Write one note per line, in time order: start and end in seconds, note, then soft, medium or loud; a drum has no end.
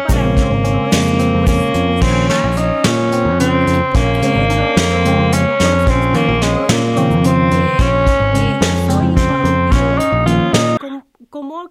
0.00 0.11 C#4 medium
0.08 0.35 A#1 medium
0.08 0.86 C#3 medium
0.08 0.86 G#3 medium
0.08 1.45 A#3 medium
0.08 0.87 C4 medium
0.08 0.47 C#4 medium
0.08 kick loud
0.08 closed hi-hat medium
0.08 shaker soft
0.37 kick medium
0.37 closed hi-hat medium
0.51 0.77 G#1 medium
0.64 1.02 C#4 medium
0.64 closed hi-hat medium
0.92 1.31 F2 medium
0.92 1.69 C#3 medium
0.92 1.69 G#3 medium
0.92 1.70 A#3 medium
0.92 snare medium
0.92 closed hi-hat medium
0.92 shaker soft
1.19 1.38 C4 medium
1.19 closed hi-hat medium
1.19 shaker soft
1.34 1.60 F2 medium
1.47 2.03 A#3 medium
1.47 1.85 C#4 medium
1.47 kick loud
1.47 closed hi-hat medium
1.47 shaker soft
1.74 2.00 F2 medium
1.74 closed hi-hat soft
2.01 2.28 A#1 medium
2.01 2.41 D#3 medium
2.01 2.41 F3 medium
2.01 2.41 A#3 medium
2.01 2.28 C4 medium
2.01 2.40 C#4 medium
2.01 kick loud
2.01 crash medium
2.29 2.59 C#4 medium
2.29 snare soft
2.29 closed hi-hat medium
2.44 2.70 A#1 medium
2.57 2.95 C#4 medium
2.57 2.86 D#4 medium
2.57 closed hi-hat medium
2.84 3.27 A#2 medium
2.84 3.39 C#4 medium
2.84 snare medium
2.84 closed hi-hat medium
3.12 3.32 C4 medium
3.12 closed hi-hat medium
3.25 3.64 F2 medium
3.40 3.78 C#3 medium
3.40 3.97 C4 medium
3.40 closed hi-hat medium
3.67 3.80 F2 medium
3.67 closed hi-hat soft
3.95 4.21 A#1 medium
3.95 5.34 A#3 medium
3.95 4.33 C#4 medium
3.95 kick loud
3.95 closed hi-hat medium
4.22 4.41 C#3 medium
4.22 4.42 G#3 medium
4.22 4.42 C4 medium
4.22 closed hi-hat medium
4.36 4.62 G#1 medium
4.50 4.88 C#4 medium
4.50 closed hi-hat medium
4.77 5.15 F2 medium
4.77 snare medium
4.77 closed hi-hat medium
5.05 5.44 C#3 medium
5.05 5.44 G#3 medium
5.05 5.44 C4 medium
5.05 5.24 C4 medium
5.05 closed hi-hat medium
5.18 5.44 F2 medium
5.32 5.90 C#4 medium
5.32 5.71 C#4 medium
5.32 closed hi-hat medium
5.60 5.86 F2 medium
5.60 snare soft
5.60 closed hi-hat medium
5.87 6.13 A#1 medium
5.87 6.17 C4 medium
5.87 6.25 C#4 medium
5.87 kick loud
5.87 closed hi-hat medium
6.13 6.33 D#3 medium
6.13 6.34 F3 medium
6.13 6.34 A#3 medium
6.13 6.44 A#3 medium
6.13 closed hi-hat medium
6.29 6.54 A#1 medium
6.42 6.70 G#3 medium
6.42 6.80 C#4 medium
6.42 snare soft
6.42 closed hi-hat medium
6.69 7.12 A#2 medium
6.69 7.27 A#3 medium
6.69 snare medium
6.69 closed hi-hat medium
6.96 7.75 C#3 medium
6.96 7.74 D#3 medium
6.96 7.74 F3 medium
6.96 7.16 C4 medium
6.96 closed hi-hat medium
7.10 7.49 F2 medium
7.24 7.62 C#3 medium
7.24 7.82 C4 medium
7.24 closed hi-hat medium
7.51 7.65 F2 medium
7.51 closed hi-hat soft
7.79 8.05 A#1 medium
7.79 8.18 C#4 medium
7.79 8.91 C#4 medium
7.79 kick loud
7.79 closed hi-hat medium
8.07 kick medium
8.07 closed hi-hat medium
8.20 8.46 G#1 medium
8.33 8.53 C#3 medium
8.33 8.54 G#3 medium
8.33 8.54 C4 medium
8.33 8.72 C#4 medium
8.33 closed hi-hat medium
8.61 9.00 F2 medium
8.61 snare medium
8.61 closed hi-hat medium
8.89 9.08 C#3 medium
8.89 9.09 G#3 medium
8.89 9.08 C4 medium
8.89 9.09 C4 medium
8.89 closed hi-hat medium
9.02 9.28 F2 medium
9.16 9.54 C#3 medium
9.16 9.72 C4 medium
9.16 kick medium
9.16 closed hi-hat medium
9.44 9.70 F2 medium
9.44 closed hi-hat medium
9.71 9.98 A#1 medium
9.71 9.99 C#4 medium
9.71 10.09 C#4 medium
9.71 kick loud
9.71 closed hi-hat medium
9.98 10.25 D#4 medium
9.98 closed hi-hat medium
10.12 10.39 A#1 medium
10.25 10.46 D#3 medium
10.25 10.46 F3 medium
10.25 10.46 A#3 medium
10.25 10.64 C#4 medium
10.25 10.55 F4 medium
10.25 closed hi-hat medium
10.53 10.77 A#2 medium
10.53 10.77 D#4 medium
10.53 snare medium
10.53 closed hi-hat medium